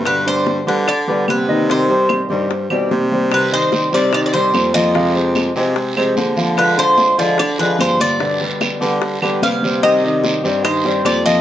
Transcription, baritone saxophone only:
\new Staff \with { instrumentName = "Baritone saxophone" } { \clef bass \time 4/4 \key c \minor \tempo 4 = 147 g,4. d4. c4~ | c4. g,4 b,8 c4~ | c4 r8 c4. f,4~ | f,4. c4 c8 d4~ |
d4. d4. g,4~ | g,4 r8 d4 d8 c4~ | c4. g,4. f,4 | }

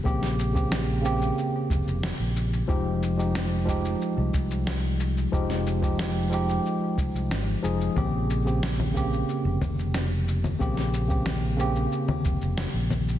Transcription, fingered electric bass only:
\new Staff \with { instrumentName = "Fingered electric bass" } { \clef bass \time 4/4 \key bes \dorian \tempo 4 = 91 bes,,2 r8 f,,16 f,,16 r16 bes,,8. | f,,2 r16 c,16 c,4. | f,,2 r8 c,16 c,16 aes,,16 r16 f,,16 r16 | bes,,2 r16 f,,16 r4. |
bes,,2 r8 f,,16 f,,16 r16 bes,,8. | }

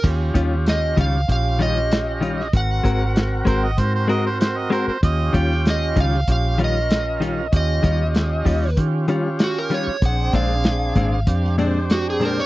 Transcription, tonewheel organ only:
\new Staff \with { instrumentName = "Tonewheel organ" } { \time 4/4 \key ees \mixolydian \tempo 4 = 96 <des' f' g'>2 <des' f' g'>8 <des' f' g'>4. | <c' ges' bes'>2 <c' ges' bes'>8 <c' ges' bes'>4. | <des' f' g'>2 <des' f' g'>8 <des' f' bes'>4. | <des' f' g'>2 <des' f' g'>8 <des' f' g'>4. |
<c' d' aes'>2 <c' d' g'>8 <c' d' g'>4. | }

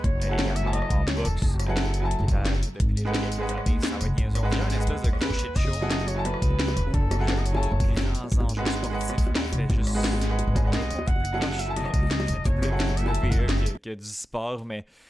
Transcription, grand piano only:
\new Staff \with { instrumentName = "Grand piano" } { \time 4/4 \key fis \dorian \tempo 4 = 174 r8. <fis e' gis' a' fis''>4 <fis e' a' gis'' a''>2~ <fis e' a' gis'' a''>16~ | <fis e' a' gis'' a''>8. <fis e' gis' a' fis''>4 <fis e' a' gis'' a''>4.~ <fis e' a' gis'' a''>16 r8 | r8. <gis gis' b' dis'' fis''>4 <gis gis' b' dis'' fis''>2~ <gis gis' b' dis'' fis''>16~ | <gis gis' b' dis'' fis''>8. <gis gis' b' dis'' fis''>4 <gis gis' b' dis'' fis''>2~ <gis gis' b' dis'' fis''>16 |
r8. <fis e' gis' a' fis''>4 <fis e' a' gis'' a''>2~ <fis e' a' gis'' a''>16~ | <fis e' a' gis'' a''>8. <fis e' gis' a' fis''>4 <fis e' a' gis'' a''>4.~ <fis e' a' gis'' a''>16 r8 | r8. <gis gis' b' dis'' fis''>4 <gis gis' b' dis'' fis''>2~ <gis gis' b' dis'' fis''>16~ | <gis gis' b' dis'' fis''>8. <gis gis' b' dis'' fis''>4 <gis gis' b' dis'' fis''>8. <gis gis' b' dis'' gis''>16 <gis gis' b' dis'' fis''>4~ <gis gis' b' dis'' fis''>16 |
r8. <fis e' gis' a' fis''>4 <fis e' a' gis'' a''>2~ <fis e' a' gis'' a''>16~ | <fis e' a' gis'' a''>8. <fis e' gis' a' fis''>4 <fis e' a' gis'' a''>4.~ <fis e' a' gis'' a''>16 r8 | }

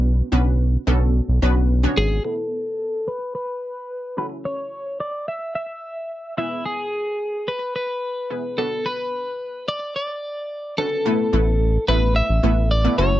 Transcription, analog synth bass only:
\new Staff \with { instrumentName = "Analog synth bass" } { \clef bass \time 4/4 \key a \major \tempo 4 = 109 b,,8 b,,4 b,,8. b,,16 b,,4 gis,,8 | r1 | r1 | r1 |
r1 | r8 a,,4 a,,8. a,,16 a,,4 fis,,8 | }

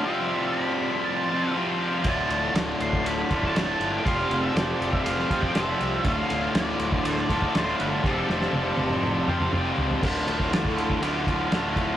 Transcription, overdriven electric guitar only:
\new Staff \with { instrumentName = "Overdriven electric guitar" } { \clef bass \time 4/4 \key f \major \tempo 4 = 120 <f, c f g c' f'>2~ <f, c f g c' f'>8 <f, c f g c' f'>8 <f, c f g c' f'>4 | <d, a, d a f'>2~ <d, a, d a f'>8 <d, a, d a f'>8 <d, a, d a f'>4 | <f, c f g c' f'>2~ <f, c f g c' f'>8 <f, c f g c' f'>8 <f, c f g c' f'>4 | <d, a, d a f'>2~ <d, a, d a f'>8 <d, a, d a f'>8 <d, a, d a f'>4 |
<f, c f g c' f'>2~ <f, c f g c' f'>8 <f, c f g c' f'>8 <f, c f g c' f'>4 | \key d \minor <d, a, d a f'>8 <d a f'>8 <a, d a f'>4 <d, a, d a f'>8 <d a f'>8 <a, d a f'>8 <d a f'>8 | }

